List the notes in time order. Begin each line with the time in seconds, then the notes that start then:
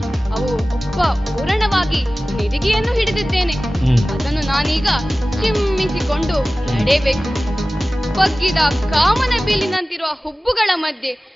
Already playing: G2 D4 A#4 G5 A#5
0.03 C2 A#3, snare, closed hi-hat, tambourine
0.13 kick, snare, closed hi-hat, tambourine
0.25 G3, closed hi-hat
0.36 G1 G3, closed hi-hat, open hi-hat, tambourine
0.48 G1, closed hi-hat, tambourine
0.59 A#3, kick, closed hi-hat, tambourine
0.70 A#3, open hi-hat
0.81 G1, closed hi-hat, open hi-hat, tambourine
0.93 G1 G3, closed hi-hat, tambourine
1.04 G3, kick, snare, closed hi-hat, tambourine
1.15 closed hi-hat
1.26 G1 A#3, closed hi-hat, open hi-hat, tambourine
1.38 G1 A#3, closed hi-hat, tambourine
1.48 kick, closed hi-hat, tambourine
1.61 G3, closed hi-hat
1.72 G2 G3, kick, closed hi-hat, open hi-hat, tambourine
1.83 G1, closed hi-hat, tambourine
1.94 A#3, kick, snare, closed hi-hat, tambourine
2.06 A#3, closed hi-hat
2.16 F1, closed hi-hat, open hi-hat, tambourine
2.28 F1 G3, snare, closed hi-hat, tambourine
2.39 G3, kick, closed hi-hat, tambourine
2.51 closed hi-hat
2.62 F1 A#3, kick, closed hi-hat, open hi-hat, tambourine
2.73 F1 A#3, closed hi-hat, tambourine
2.84 kick, snare, closed hi-hat, tambourine
2.96 G3, closed hi-hat
3.07 F1 G3, closed hi-hat, open hi-hat, tambourine
3.18 F1, closed hi-hat, tambourine
3.29 A#3, kick, closed hi-hat, tambourine
3.41 A#3, snare, closed hi-hat
3.52 G1, closed hi-hat, open hi-hat, tambourine
3.64 G1 A#3, snare, closed hi-hat, tambourine
3.75 F3, kick, snare, closed hi-hat, tambourine
3.86 closed hi-hat
3.97 G1 G3, closed hi-hat, open hi-hat, tambourine
4.08 G1 G3, closed hi-hat, tambourine
4.20 G#3 D#4, kick, snare, closed hi-hat, tambourine
4.26 G#5
4.31 open hi-hat
4.42 G#1 B4, closed hi-hat, open hi-hat, mid tom, tambourine
4.54 G#1 B3, closed hi-hat, tambourine
4.63 B3 B5, kick, snare, closed hi-hat, tambourine
4.76 G#3, closed hi-hat, mid tom
4.87 G#1 G#3, closed hi-hat, open hi-hat, tambourine
4.99 G#1, closed hi-hat, tambourine
5.10 kick, snare, closed hi-hat, mid tom, tambourine
5.21 B3, closed hi-hat
5.32 G#2 B3, kick, closed hi-hat, open hi-hat, tambourine
5.44 G#1 G#3, closed hi-hat, mid tom, tambourine
5.54 G#3, kick, snare, closed hi-hat, tambourine
5.67 closed hi-hat
5.78 F#1, closed hi-hat, open hi-hat, mid tom, tambourine
5.89 F#1 B3, snare, closed hi-hat, tambourine
6.00 B3, kick, snare, closed hi-hat, tambourine
6.12 G#3, closed hi-hat, mid tom
6.23 F#1 G#3, kick, closed hi-hat, open hi-hat, tambourine
6.34 F#1, closed hi-hat, tambourine
6.45 kick, snare, closed hi-hat, mid tom, tambourine
6.57 B3, closed hi-hat
6.68 F#1 B3, closed hi-hat, open hi-hat, tambourine
6.79 F#1 G#3, closed hi-hat, mid tom, tambourine
6.90 G#3, kick, snare, closed hi-hat, tambourine
7.02 snare, closed hi-hat
7.13 C#2, closed hi-hat, open hi-hat, mid tom, tambourine
7.24 C#2 B3, snare, closed hi-hat, tambourine
7.35 B3, kick, snare, closed hi-hat, tambourine
7.47 G#3, closed hi-hat, mid tom
7.58 G#1 G#3, closed hi-hat, open hi-hat, tambourine
7.70 G#1, closed hi-hat, tambourine
7.80 kick, snare, closed hi-hat, mid tom, tambourine
7.92 B3, open hi-hat
8.03 G#1 B3, closed hi-hat, open hi-hat, tambourine
8.15 G#1 G#3, closed hi-hat, mid tom, tambourine
8.26 G#3, kick, snare, closed hi-hat, tambourine
8.37 closed hi-hat
8.48 G#1, closed hi-hat, open hi-hat, mid tom, tambourine
8.60 G#1 B3, closed hi-hat, tambourine
8.71 B3, kick, snare, closed hi-hat, tambourine
8.82 G#3, closed hi-hat, mid tom
8.93 G#2 G#3, kick, snare, closed hi-hat, open hi-hat, tambourine
9.05 G#1, closed hi-hat, tambourine
9.16 kick, snare, closed hi-hat, mid tom, tambourine
9.27 B3, snare, closed hi-hat
9.38 F#1 B3, open hi-hat, tambourine
9.50 F#1 G#3, closed hi-hat, mid tom, tambourine
9.61 G#3, snare, closed hi-hat, tambourine
9.73 open hi-hat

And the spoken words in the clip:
ಅವು ಒಪ್ಪ ಓರಣವಾಗಿ ನೆರಿಗೆಯನ್ನು ಹಿಡಿದಿದ್ದೇನೆ. ಅದನ್ನು ನಾನೀಗ ಚಿಮ್ಮಿಸಿಕೊಂಡು ನಡೆಯಬೇಕು. ಬಗ್ಗಿದ ಕಾಮನ ಬೀಲಿನಂತಿರುವ ಹುಬ್ಬುಗಳ ಮಧ್ಯೆ